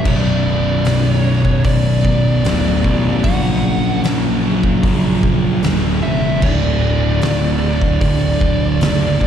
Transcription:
0.05 B0 B1 F#2 B2 D5, kick, crash
0.85 B0, snare, open hi-hat
1.12 C#5
1.25 B1 F#2 B2
1.45 kick
1.64 B0 D5, kick, open hi-hat
2.04 B1 F#2 B2, kick
2.44 D1 B1 F#2 B2, snare, open hi-hat
2.84 A1 B1 F#2 B2, kick
3.23 A#1 F#2 C#3 F#3 F#5, kick, open hi-hat
4.04 A#1, snare, open hi-hat
4.44 F#2 C#3 F#3
4.63 kick
4.83 A#1, kick, open hi-hat
5.23 F#2 C#3 F#3, kick
5.63 D1 F#2 C#3 F#3, snare, open hi-hat
6.01 E1 F#2 C#3 F#3 E5
6.42 D1 D2 A2 D3 D5, kick, crash
7.21 D1, snare, open hi-hat
7.62 D2 A2 D3
7.82 kick
8.01 D1 D5, kick, open hi-hat
8.41 D2 A2 D3, kick
8.81 F#1 D2 A2 D3, snare, open hi-hat
9.20 A1 D2 A2 D3, kick

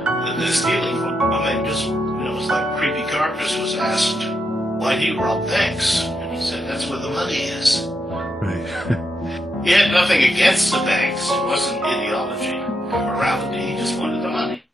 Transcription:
Already playing: B1 E3 B3 C#4 A4 A5 E6 A6
0.06 B2 F#5 C#6 F#6
0.37 E3
0.64 B2 E5 B5 E6
0.93 E3
1.20 D2 C#5 G#5 C#6
1.53 A2
1.86 F#3
2.19 A3
2.49 D4 F#5 C#6 F#6
2.84 A4
3.18 D4
3.50 F#3
3.79 A2 E5 B5 E6
4.14 F#3
4.48 A2
4.83 F#3
5.17 A1 A4 E5 A5
5.56 E2
5.94 E3
6.30 B3
6.67 C#4
7.03 A4
7.38 C#4
7.74 E3
8.10 E2 E5 B5
8.16 C#6 A6
8.46 E3
8.85 E2
9.21 E3
9.53 C#2
9.85 G#2
10.16 F3
10.45 G#3
10.72 C4 C5 F#5 C6
11.02 G#4
11.28 F4 C#5 G#5 C#6
11.57 G#4
11.82 F4 D#5 A#5 D#6
12.12 G#4
12.40 C4
12.68 G#3
12.92 C#2 A#4 F5 A#5
13.22 C#3
13.49 F#3
13.78 A#3
14.03 D#4
14.30 F#4

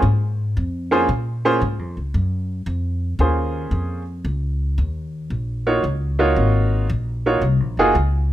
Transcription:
0.02 G#2
0.57 F2
0.91 A#3 C#4 F4 G#4 C5
1.09 A#2
1.45 A#3 C#4 F4 G#4 C5
1.61 G#2
1.79 F2
1.97 C#2
2.14 F#2
2.66 F2
3.19 D#2 A#3 C#4 F4 G#4 C5
3.71 F2
4.25 C#2
4.78 D#2
5.30 A#1
5.67 A#3 D#4 F4 F#4 C#5
5.84 C#2
6.19 A#3 D#4 F4 F#4 C#5
6.36 G#1
6.90 A#1
7.26 A#3 D#4 F4 F#4 C#5
7.41 C2
7.60 A#1
7.77 F#1 A#3 D#4 F4 F#4 G#4
7.95 C#2

